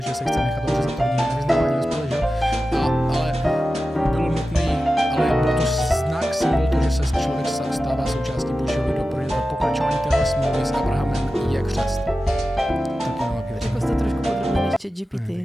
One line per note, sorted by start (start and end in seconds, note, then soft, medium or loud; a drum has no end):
0.00 0.22 D#2 medium
0.00 0.22 G4 medium
0.00 0.26 F5 medium
0.06 snare medium
0.06 hi-hat pedal medium
0.25 0.35 D#3 medium
0.25 0.35 A#3 medium
0.25 0.36 D4 medium
0.25 0.36 G4 medium
0.25 0.36 G5 medium
0.25 muted upright bass stroke soft
0.36 0.83 A#1 medium
0.36 0.95 D5 medium
0.36 1.00 G5 medium
0.36 brush sweep soft
0.36 kick soft
0.67 0.85 D#3 medium
0.67 0.85 A#3 medium
0.67 0.85 D4 medium
0.67 0.85 G4 medium
0.67 snare medium
0.67 hi-hat pedal medium
0.87 muted upright bass stroke soft
0.87 snare soft
0.98 1.57 B1 medium
0.98 1.57 D5 medium
0.98 1.19 F5 loud
0.98 brush sweep soft
0.98 kick soft
1.18 1.47 A5 medium
1.18 snare medium
1.18 ride medium
1.29 hi-hat pedal medium
1.48 1.88 E3 medium
1.48 1.88 B3 medium
1.48 1.89 D4 medium
1.48 1.89 G#4 medium
1.48 2.06 E5 loud
1.48 snare soft
1.60 2.18 E2 medium
1.60 brush sweep soft
1.60 kick soft
1.91 snare medium
1.91 hi-hat pedal soft
2.10 2.22 D5 medium
2.10 snare medium
2.21 2.80 A1 medium
2.21 2.80 C5 medium
2.21 2.40 F5 medium
2.21 brush sweep medium
2.21 kick soft
2.41 2.71 G5 loud
2.52 snare medium
2.52 hi-hat pedal medium
2.71 3.11 E3 medium
2.71 3.12 A3 medium
2.71 3.12 C4 medium
2.71 3.12 G4 medium
2.71 2.84 G5 medium
2.71 snare soft
2.82 3.41 E1 medium
2.82 3.41 C5 medium
2.82 3.12 A5 medium
2.82 brush sweep soft
2.82 kick soft
3.13 3.42 F5 medium
3.13 snare medium
3.13 hi-hat pedal medium
3.33 snare soft
3.44 4.03 D#2 medium
3.44 3.91 D#3 medium
3.44 3.91 G3 medium
3.44 3.91 C#4 medium
3.44 3.91 F4 medium
3.44 3.94 G4 medium
3.44 4.02 D#5 medium
3.44 brush sweep medium
3.44 kick soft
3.74 snare medium
3.74 hi-hat pedal medium
3.95 4.34 D#3 medium
3.95 4.34 G3 medium
3.95 4.35 C#4 medium
3.95 4.35 G4 medium
4.05 4.64 A#1 medium
4.05 brush sweep soft
4.05 kick soft
4.36 snare medium
4.36 hi-hat pedal medium
4.55 4.66 F4 medium
4.55 4.87 D5 medium
4.55 kick medium
4.55 ride medium
4.67 5.25 D2 medium
4.67 5.13 D3 medium
4.67 5.14 A3 medium
4.67 5.14 C4 medium
4.67 5.14 F4 medium
4.67 brush sweep soft
4.86 4.98 F5 loud
4.97 5.16 G5 loud
4.97 snare medium
4.97 hi-hat pedal medium
5.16 5.57 D#3 medium
5.16 5.57 A3 medium
5.16 5.57 B3 medium
5.16 5.57 F#4 medium
5.16 5.29 F5 medium
5.28 5.87 B1 medium
5.28 5.88 A4 medium
5.28 5.45 D#5 medium
5.28 brush sweep medium
5.28 kick soft
5.47 5.79 D#5 loud
5.60 snare medium
5.60 hi-hat pedal medium
5.78 5.90 F#5 medium
5.78 snare soft
5.90 6.37 E2 medium
5.90 6.40 G4 medium
5.90 6.19 E5 medium
5.90 brush sweep medium
5.90 kick soft
6.21 6.40 D5 medium
6.21 snare medium
6.21 hi-hat pedal soft
6.40 6.51 E3 medium
6.40 6.51 A#3 medium
6.40 6.51 C4 medium
6.40 6.51 G4 medium
6.40 6.52 F#5 medium
6.40 muted upright bass stroke soft
6.40 snare soft
6.51 7.10 C2 medium
6.51 6.71 A#4 medium
6.51 6.99 E5 medium
6.51 brush sweep soft
6.51 kick soft
6.71 6.81 E3 medium
6.71 6.82 A#3 medium
6.71 6.82 C4 medium
6.71 6.82 A#4 medium
6.82 hi-hat pedal medium
7.02 snare medium
7.13 7.72 F2 medium
7.13 7.60 D3 medium
7.13 7.60 A3 medium
7.13 7.61 C4 soft
7.13 7.61 F4 medium
7.13 7.72 C5 medium
7.13 7.45 D5 medium
7.13 7.45 G5 medium
7.13 brush sweep soft
7.13 kick medium
7.13 ride medium
7.44 8.03 A4 medium
7.44 8.03 D5 medium
7.44 7.72 F5 medium
7.44 snare medium
7.44 hi-hat pedal soft
7.64 8.04 D3 medium
7.64 8.04 A3 medium
7.64 8.04 C4 medium
7.64 8.05 D4 medium
7.64 snare soft
7.70 7.79 G5 medium
7.74 8.03 C2 medium
7.74 brush sweep soft
7.74 kick soft
7.80 7.91 F5 medium
7.90 7.99 E5 medium
7.98 8.06 F5 medium
8.05 8.34 A#1 medium
8.05 8.64 A4 soft
8.05 8.64 C5 medium
8.05 snare soft
8.05 hi-hat pedal medium
8.25 snare soft
8.36 8.84 C2 medium
8.36 8.83 D#3 medium
8.36 8.83 A#3 medium
8.36 8.84 C4 medium
8.36 8.68 G4 medium
8.36 brush sweep soft
8.36 kick soft
8.67 8.87 G4 medium
8.67 8.97 A#4 medium
8.67 9.26 D5 medium
8.67 snare soft
8.67 hi-hat pedal medium
8.86 8.97 D#2 medium
8.86 9.27 D#3 medium
8.86 9.27 A3 medium
8.86 9.28 D4 medium
8.86 9.28 G4 medium
8.98 9.27 F2 medium
8.98 brush sweep soft
8.98 kick soft
9.29 9.58 C2 medium
9.29 9.59 C5 medium
9.29 9.59 D#5 medium
9.29 9.62 A5 medium
9.29 snare soft
9.29 hi-hat pedal soft
9.60 10.07 A#1 medium
9.60 9.78 D3 medium
9.60 9.78 A#3 medium
9.60 9.78 C4 medium
9.60 9.78 A4 medium
9.60 9.81 D5 medium
9.60 10.19 F5 medium
9.60 9.81 A#5 medium
9.60 brush sweep soft
9.60 kick soft
9.81 10.11 C5 medium
9.81 10.39 D5 medium
9.81 10.12 A5 loud
9.90 snare medium
9.90 hi-hat pedal soft
10.10 10.20 A1 medium
10.10 10.43 A4 medium
10.10 10.69 C5 medium
10.10 10.43 E5 loud
10.10 kick medium
10.10 ride medium
10.21 10.80 F1 medium
10.21 brush sweep soft
10.41 10.52 A4 medium
10.41 10.73 D5 medium
10.41 10.74 F5 medium
10.41 snare soft
10.52 10.82 D3 medium
10.52 10.83 A#3 medium
10.52 10.84 C4 medium
10.52 10.84 A4 medium
10.52 snare soft
10.52 hi-hat pedal medium
10.73 11.43 D5 medium
10.73 11.43 F5 medium
10.73 11.80 A#5 medium
10.73 snare soft
10.83 11.30 G1 medium
10.83 11.30 D3 medium
10.83 11.30 G3 medium
10.83 11.30 A#3 medium
10.83 11.31 F4 medium
10.83 brush sweep soft
10.83 kick soft
11.14 snare soft
11.14 hi-hat pedal medium
11.33 11.44 G1 medium
11.33 11.73 E3 medium
11.33 11.74 G#3 medium
11.33 11.74 A#3 medium
11.33 11.74 F#4 medium
11.33 snare soft
11.45 12.04 F#1 medium
11.45 brush sweep soft
11.45 kick soft
11.76 12.06 C#5 medium
11.76 12.06 E5 medium
11.76 12.08 G#5 medium
11.76 snare soft
11.76 hi-hat pedal soft
11.96 snare soft
12.06 12.54 F1 medium
12.06 12.65 G4 medium
12.06 12.26 A4 medium
12.06 12.12 E5 medium
12.06 brush sweep soft
12.06 kick soft
12.27 12.67 A4 medium
12.27 12.66 D5 medium
12.27 12.55 F5 medium
12.27 kick medium
12.27 ride medium
12.38 hi-hat pedal medium
12.57 12.67 C#2 medium
12.57 13.15 C5 medium
12.57 13.16 E5 medium
12.57 13.01 G5 medium
12.57 snare soft
12.68 13.16 D2 medium
12.68 13.15 D3 soft
12.68 13.15 F3 soft
12.68 13.15 C4 soft
12.68 13.16 E4 medium
12.68 brush sweep soft
12.68 kick soft
13.00 13.20 A5 medium
13.00 snare medium
13.00 hi-hat pedal soft
13.19 13.78 D5 medium
13.19 13.78 F5 soft
13.19 13.77 A#5 medium
13.19 muted upright bass stroke soft
13.19 snare soft
13.31 13.59 G1 medium
13.31 brush sweep soft
13.31 kick soft
13.61 13.90 B1 medium
13.61 snare medium
13.61 hi-hat pedal medium
13.81 14.21 D3 medium
13.81 14.21 A#3 medium
13.81 14.21 C4 medium
13.81 14.22 E4 medium
13.92 14.51 C2 medium
13.92 brush sweep soft
13.92 kick soft
14.23 14.53 A#4 medium
14.23 14.53 D5 medium
14.23 14.53 F5 medium
14.23 snare medium
14.23 hi-hat pedal soft
14.42 14.76 D3 medium
14.42 14.76 A3 medium
14.42 14.76 C4 medium
14.42 14.76 F4 medium
14.42 snare soft
14.54 14.76 F2 medium
14.54 14.73 C5 medium
14.54 14.76 D5 medium
14.54 14.73 G5 medium
14.54 brush sweep soft
14.54 kick soft
14.73 14.76 E5 loud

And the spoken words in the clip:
že se chce nechat obřezat, to by nikdo nevyznal, ani dospělý, že jo? A, ale bylo nutný, ale byl to znak, symbol toho, že se člověk stává součástí božího lidu. Pro ně to pokračování téhle smlouvy s Abrahamem je křest. Tak jenom abych Řekl jsi to trošku podrobně než chat GPT.